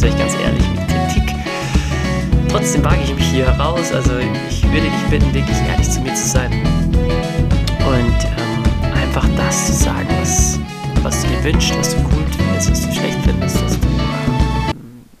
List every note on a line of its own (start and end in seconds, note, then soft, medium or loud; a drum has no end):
0.00 0.25 D2 medium
0.00 1.99 D3 medium
0.00 1.99 F#3 medium
0.00 1.99 A3 medium
0.00 0.57 C#4 loud
0.00 2.00 C#4 medium
0.00 2.00 E4 medium
0.00 0.57 C#5 loud
0.00 muted clean electric guitar stroke soft
0.00 kick loud
0.00 closed hi-hat medium
0.00 muted conga soft
0.00 low conga medium
0.18 0.30 E4 medium
0.18 0.31 F#4 medium
0.18 0.32 C#5 medium
0.18 closed hi-hat soft
0.18 muted conga soft
0.31 0.47 E4 medium
0.31 0.47 F#4 medium
0.31 0.47 D5 medium
0.31 open hi-hat medium
0.46 0.57 D2 loud
0.46 muted clean electric guitar stroke soft
0.46 closed hi-hat soft
0.46 high conga medium
0.60 0.82 F#2 loud
0.60 0.73 D4 medium
0.60 0.73 D5 loud
0.60 kick loud
0.60 snare loud
0.60 clap medium
0.60 closed hi-hat medium
0.75 0.87 E4 medium
0.75 0.87 E5 medium
0.75 muted clean electric guitar stroke soft
0.75 closed hi-hat soft
0.75 muted conga soft
0.88 1.11 E2 medium
0.88 1.09 E4 medium
0.88 1.43 F#4 loud
0.88 1.05 F#4 medium
0.88 1.04 C#5 medium
0.88 1.43 F#5 loud
0.88 open hi-hat medium
0.88 high conga medium
0.88 low conga medium
1.05 muted clean electric guitar stroke medium
1.05 closed hi-hat soft
1.17 1.40 D2 loud
1.17 kick loud
1.17 closed hi-hat soft
1.34 muted clean electric guitar stroke soft
1.34 closed hi-hat soft
1.45 1.66 E4 medium
1.45 1.62 F#4 medium
1.45 2.00 G#4 medium
1.45 1.61 C#5 medium
1.45 2.00 G#5 medium
1.45 open hi-hat medium
1.62 muted clean electric guitar stroke soft
1.62 closed hi-hat soft
1.62 high conga medium
1.74 2.04 D2 loud
1.74 muted clean electric guitar stroke soft
1.74 kick loud
1.74 snare loud
1.74 clap medium
1.74 closed hi-hat medium
1.74 muted conga soft
1.91 2.03 E4 soft
1.91 2.03 F#4 medium
1.91 2.04 D5 medium
1.91 closed hi-hat soft
1.91 high conga medium
2.03 2.26 C2 medium
2.03 2.32 D3 medium
2.03 2.32 F#3 medium
2.03 2.32 A3 medium
2.03 2.33 C#4 medium
2.03 2.33 E4 medium
2.03 2.23 E4 medium
2.03 2.20 F#4 medium
2.03 2.19 C#5 medium
2.03 open hi-hat medium
2.20 muted clean electric guitar stroke soft
2.20 closed hi-hat soft
2.31 2.55 C#2 medium
2.31 4.58 C#3 medium
2.31 4.58 E3 medium
2.31 4.59 G#3 medium
2.31 2.86 B3 loud
2.31 4.59 B3 medium
2.31 4.60 E4 medium
2.31 2.86 B4 loud
2.31 muted clean electric guitar stroke soft
2.31 kick loud
2.31 closed hi-hat medium
2.31 muted conga soft
2.31 low conga medium
2.49 2.60 B3 medium
2.49 2.61 E4 medium
2.49 2.62 G#4 medium
2.49 closed hi-hat soft
2.49 muted conga soft
2.61 2.77 B3 medium
2.61 2.77 E4 medium
2.61 2.77 B4 medium
2.61 open hi-hat medium
2.77 2.88 C#2 medium
2.77 muted clean electric guitar stroke medium
2.77 closed hi-hat soft
2.77 high conga medium
2.89 3.13 C#2 medium
2.89 3.03 C#4 medium
2.89 3.03 C#5 medium
2.89 kick loud
2.89 snare loud
2.89 clap medium
2.89 closed hi-hat medium
2.89 muted conga soft
3.06 3.16 D4 medium
3.06 3.16 D5 medium
3.06 muted clean electric guitar stroke soft
3.06 closed hi-hat soft
3.19 3.41 E2 medium
3.19 3.39 B3 medium
3.19 3.73 E4 medium
3.19 3.36 E4 medium
3.19 3.35 G#4 medium
3.19 3.74 E5 loud
3.19 open hi-hat medium
3.19 high conga medium
3.19 low conga medium
3.35 muted clean electric guitar stroke soft
3.35 closed hi-hat soft
3.35 high conga medium
3.47 3.70 C#2 loud
3.47 kick loud
3.47 closed hi-hat soft
3.47 muted conga soft
3.64 muted clean electric guitar stroke soft
3.64 closed hi-hat soft
3.64 muted conga soft
3.76 3.96 B3 medium
3.76 4.31 C#4 medium
3.76 3.92 E4 medium
3.76 3.91 G#4 medium
3.76 4.31 C#5 medium
3.76 open hi-hat medium
3.92 muted clean electric guitar stroke soft
3.92 closed hi-hat soft
3.92 high conga medium
4.05 4.18 C#3 loud
4.05 muted clean electric guitar stroke soft
4.05 kick loud
4.05 snare loud
4.05 clap medium
4.05 closed hi-hat medium
4.05 muted conga soft
4.21 4.32 G#2 medium
4.21 4.32 B3 medium
4.21 4.33 E4 medium
4.21 4.34 B4 medium
4.21 closed hi-hat soft
4.21 high conga medium
4.34 4.53 B3 medium
4.34 4.49 E4 medium
4.34 4.49 G#4 medium
4.34 open hi-hat medium
4.50 4.60 F1 medium
4.50 muted clean electric guitar stroke soft
4.50 closed hi-hat soft
4.62 4.85 F#1 loud
4.62 6.60 C#3 medium
4.62 6.61 F#3 medium
4.62 6.61 G#3 medium
4.62 6.62 A3 medium
4.62 5.18 C#4 loud
4.62 6.62 E4 medium
4.62 5.18 C#5 loud
4.62 muted clean electric guitar stroke soft
4.62 kick loud
4.62 closed hi-hat medium
4.62 muted conga soft
4.62 low conga medium
4.78 4.91 A3 medium
4.78 4.91 E4 medium
4.78 4.93 G#4 medium
4.78 closed hi-hat soft
4.92 5.08 A3 medium
4.92 5.07 E4 medium
4.92 5.07 A4 medium
4.92 open hi-hat medium
5.08 5.18 F#1 medium
5.08 muted clean electric guitar stroke soft
5.08 closed hi-hat soft
5.08 high conga medium
5.20 5.43 C#2 medium
5.20 5.33 D4 medium
5.20 5.33 D5 medium
5.20 kick loud
5.20 snare medium
5.20 clap medium
5.20 closed hi-hat medium
5.20 muted conga soft
5.36 5.46 E4 medium
5.36 5.46 E5 loud
5.36 muted clean electric guitar stroke medium
5.36 closed hi-hat soft
5.36 muted conga soft
5.48 5.72 B1 medium
5.48 5.68 A3 medium
5.48 5.65 E4 medium
5.48 6.03 F#4 loud
5.48 5.64 G#4 medium
5.48 6.03 F#5 loud
5.48 open hi-hat medium
5.48 high conga medium
5.48 low conga medium
5.65 muted clean electric guitar stroke soft
5.65 closed hi-hat soft
5.78 6.01 A1 loud
5.78 kick loud
5.78 closed hi-hat medium
5.78 muted conga soft
5.95 muted clean electric guitar stroke soft
5.95 closed hi-hat soft
6.06 6.27 A3 medium
6.06 6.23 E4 medium
6.06 6.61 G#4 medium
6.06 6.22 G#4 medium
6.06 6.61 G#5 medium
6.06 open hi-hat medium
6.23 muted clean electric guitar stroke soft
6.23 closed hi-hat soft
6.23 high conga medium
6.35 6.58 A1 medium
6.35 muted clean electric guitar stroke soft
6.35 kick loud
6.35 snare loud
6.35 clap medium
6.35 closed hi-hat medium
6.52 6.65 A3 soft
6.52 6.63 E4 medium
6.52 6.64 A4 medium
6.52 closed hi-hat soft
6.52 muted conga soft
6.52 high conga medium
6.63 6.87 E1 medium
6.63 8.90 D3 medium
6.63 8.90 E3 medium
6.63 8.91 G#3 medium
6.63 8.91 B3 medium
6.63 6.84 E4 medium
6.63 8.92 E4 medium
6.63 6.80 G#4 medium
6.63 6.79 D5 medium
6.63 open hi-hat medium
6.80 muted clean electric guitar stroke soft
6.80 closed hi-hat soft
6.92 7.16 E1 loud
6.92 7.47 B3 loud
6.92 7.47 B4 loud
6.92 muted clean electric guitar stroke soft
6.92 kick loud
6.92 closed hi-hat medium
6.92 low conga medium
7.10 7.21 E4 medium
7.10 7.21 G#4 medium
7.10 7.23 D5 medium
7.10 closed hi-hat soft
7.10 muted conga soft
7.22 7.38 E4 medium
7.22 7.38 G#4 medium
7.22 7.38 E5 medium
7.22 open hi-hat medium
7.38 7.48 E1 medium
7.38 muted clean electric guitar stroke soft
7.38 closed hi-hat soft
7.38 high conga medium
7.50 7.73 G#1 medium
7.50 7.64 C#4 medium
7.50 7.64 C#5 medium
7.50 kick loud
7.50 snare loud
7.50 clap medium
7.50 closed hi-hat medium
7.67 7.77 D4 medium
7.67 7.77 D5 medium
7.67 muted clean electric guitar stroke soft
7.67 closed hi-hat soft
7.67 muted conga soft
7.78 8.02 F#1 medium
7.78 8.33 E4 loud
7.78 7.99 E4 medium
7.78 7.96 G#4 medium
7.78 7.96 D5 medium
7.78 8.33 E5 loud
7.78 open hi-hat medium
7.78 high conga medium
7.78 low conga medium
7.96 muted clean electric guitar stroke soft
7.96 closed hi-hat soft
8.09 8.31 G#1 medium
8.09 kick loud
8.09 closed hi-hat soft
8.25 muted clean electric guitar stroke soft
8.25 closed hi-hat soft
8.25 muted conga soft
8.36 8.91 D4 medium
8.36 8.57 E4 medium
8.36 8.53 G#4 medium
8.36 8.91 D5 medium
8.36 8.52 D5 medium
8.36 open hi-hat medium
8.53 muted clean electric guitar stroke soft
8.53 closed hi-hat soft
8.53 high conga medium
8.65 8.88 E1 medium
8.65 muted clean electric guitar stroke soft
8.65 kick loud
8.65 snare loud
8.65 clap medium
8.65 closed hi-hat medium
8.65 muted conga soft
8.82 8.94 E4 soft
8.82 8.94 G#4 soft
8.82 8.96 E5 medium
8.82 closed hi-hat soft
8.82 muted conga soft
8.82 high conga medium
8.95 9.17 C#2 medium
8.95 9.16 E4 medium
8.95 9.11 G#4 medium
8.95 9.11 D5 medium
8.95 open hi-hat medium
9.12 muted clean electric guitar stroke soft
9.12 closed hi-hat soft
9.22 9.46 D2 loud
9.22 11.49 D3 medium
9.22 9.30 E3 medium
9.22 11.49 A3 medium
9.22 9.77 C#4 loud
9.22 11.50 C#4 medium
9.22 11.50 E4 medium
9.22 9.77 C#5 loud
9.22 muted clean electric guitar stroke soft
9.22 kick loud
9.22 closed hi-hat medium
9.22 low conga medium
9.29 11.52 F#3 medium
9.39 9.51 E4 medium
9.39 9.52 F#4 medium
9.39 9.53 C#5 loud
9.39 closed hi-hat soft
9.39 muted conga soft
9.52 9.68 E4 medium
9.52 9.67 F#4 medium
9.52 9.67 D5 medium
9.52 open hi-hat medium
9.68 9.78 D2 medium
9.68 muted clean electric guitar stroke soft
9.68 closed hi-hat soft
9.68 high conga medium
9.81 10.03 F#2 loud
9.81 9.94 D4 loud
9.81 9.94 D5 medium
9.81 kick loud
9.81 snare medium
9.81 clap medium
9.81 closed hi-hat medium
9.81 muted conga soft
9.95 10.06 E4 medium
9.95 10.06 E5 medium
9.95 muted clean electric guitar stroke soft
9.95 closed hi-hat soft
9.95 muted conga soft
10.07 10.32 E2 medium
10.07 10.29 E4 medium
10.07 10.63 F#4 loud
10.07 10.25 F#4 medium
10.07 10.24 C#5 medium
10.07 10.63 F#5 loud
10.07 open hi-hat medium
10.07 high conga medium
10.07 low conga medium
10.25 muted clean electric guitar stroke soft
10.25 closed hi-hat soft
10.39 10.61 D2 medium
10.39 muted clean electric guitar stroke soft
10.39 kick loud
10.39 closed hi-hat soft
10.39 muted conga soft
10.54 muted clean electric guitar stroke medium
10.54 closed hi-hat soft
10.54 muted conga soft
10.66 11.21 G#4 medium
10.66 11.21 G#5 medium
10.66 open hi-hat medium
10.84 muted clean electric guitar stroke soft
10.84 closed hi-hat soft
10.84 high conga medium
10.96 11.19 D2 medium
10.96 muted clean electric guitar stroke soft
10.96 kick loud
10.96 snare loud
10.96 clap medium
10.96 closed hi-hat medium
10.96 muted conga soft
11.12 11.22 E4 soft
11.12 11.23 F#4 medium
11.12 11.24 D5 medium
11.12 closed hi-hat soft
11.12 muted conga soft
11.12 high conga medium
11.23 11.54 C2 medium
11.23 11.45 E4 medium
11.23 11.39 F#4 medium
11.23 11.39 C#5 medium
11.23 snare soft
11.23 open hi-hat medium
11.40 muted clean electric guitar stroke soft
11.40 closed hi-hat soft
11.52 11.76 C#2 loud
11.52 12.65 C#3 medium
11.52 12.66 E3 medium
11.52 12.66 G#3 medium
11.52 12.07 B3 loud
11.52 12.66 B3 medium
11.52 12.67 E4 medium
11.52 12.07 B4 loud
11.52 muted clean electric guitar stroke soft
11.52 kick loud
11.52 closed hi-hat medium
11.52 muted conga soft
11.52 low conga medium
11.70 11.80 E4 medium
11.70 11.81 B4 medium
11.70 11.83 C#5 medium
11.70 closed hi-hat soft
11.70 muted conga soft
11.81 11.98 E4 medium
11.81 11.97 B4 medium
11.81 11.97 E5 medium
11.81 open hi-hat medium
11.98 12.08 C#2 loud
11.98 muted clean electric guitar stroke medium
11.98 closed hi-hat soft
11.98 high conga medium
12.11 12.33 C#2 medium
12.11 12.24 C#4 medium
12.11 12.24 C#5 medium
12.11 kick loud
12.11 snare loud
12.11 clap medium
12.11 closed hi-hat medium
12.26 12.37 D4 medium
12.26 12.38 D5 medium
12.26 muted clean electric guitar stroke medium
12.26 closed hi-hat soft
12.39 12.68 F#2 medium
12.39 12.59 E4 medium
12.39 12.94 E4 medium
12.39 12.55 B4 medium
12.39 12.54 C#5 medium
12.39 12.94 E5 loud
12.39 open hi-hat medium
12.39 high conga medium
12.39 low conga medium
12.55 muted clean electric guitar stroke medium
12.55 closed hi-hat soft
12.55 high conga soft
12.66 12.91 E2 loud
12.66 13.80 D3 medium
12.66 13.80 F#3 medium
12.66 13.81 A3 medium
12.66 13.81 B3 medium
12.66 13.81 E4 medium
12.66 kick loud
12.66 closed hi-hat soft
12.66 muted conga soft
12.84 muted clean electric guitar stroke medium
12.84 closed hi-hat soft
12.84 muted conga soft
12.96 13.51 D4 medium
12.96 13.16 F#4 medium
12.96 13.12 A4 medium
12.96 13.12 D5 medium
12.96 13.51 D5 medium
12.96 open hi-hat medium
13.13 muted clean electric guitar stroke soft
13.13 closed hi-hat soft
13.13 high conga medium
13.25 13.48 F#2 medium
13.25 muted clean electric guitar stroke soft
13.25 kick loud
13.25 snare medium
13.25 muted conga soft
13.42 13.53 F#4 soft
13.42 13.54 A4 medium
13.42 13.54 E5 medium
13.42 muted conga soft
13.42 high conga medium
13.54 13.77 A#1 medium
13.54 13.74 F#4 medium
13.54 13.69 A4 medium
13.54 13.68 D5 medium
13.54 snare medium
13.54 low conga medium
13.70 muted clean electric guitar stroke soft
13.70 snare medium
13.81 14.05 B1 loud
13.81 13.89 C#3 medium
13.81 14.72 D3 medium
13.81 14.72 A3 medium
13.81 14.72 B3 medium
13.81 14.72 C#4 medium
13.81 14.72 E4 medium
13.81 14.72 A4 medium
13.81 14.72 A4 loud
13.81 14.72 E5 medium
13.81 14.72 A5 loud
13.81 14.72 C#6 medium
13.81 muted clean electric guitar stroke soft
13.81 kick loud
13.81 crash loud
13.81 muted conga soft
13.81 low conga medium
13.87 14.72 D3 medium
13.99 14.10 E4 medium
13.99 14.10 A4 medium
13.99 14.12 D5 medium
13.99 muted conga soft
14.11 14.27 E4 medium
14.11 14.27 A4 medium
14.11 14.27 E5 medium
14.11 open hi-hat medium
14.27 14.37 B2 loud
14.27 muted clean electric guitar stroke soft
14.27 closed hi-hat soft
14.27 high conga medium
14.40 14.62 B1 loud
14.40 kick loud
14.40 snare loud
14.40 clap medium
14.40 closed hi-hat medium
14.56 muted clean electric guitar stroke soft
14.56 muted conga soft
14.68 14.72 E4 medium
14.68 14.72 A4 medium
14.68 high conga medium
14.68 low conga medium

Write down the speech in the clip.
sage ich ganz ehrlich, mit Kritik. Trotzdem wage ich mich hier raus. Also ich würde dich bitten, wirklich ehrlich zu mir zu sein. Und ähm, einfach das zu sagen, was, was du dir wünschst, was du cool findest, was du schlecht findest, was du, ähm,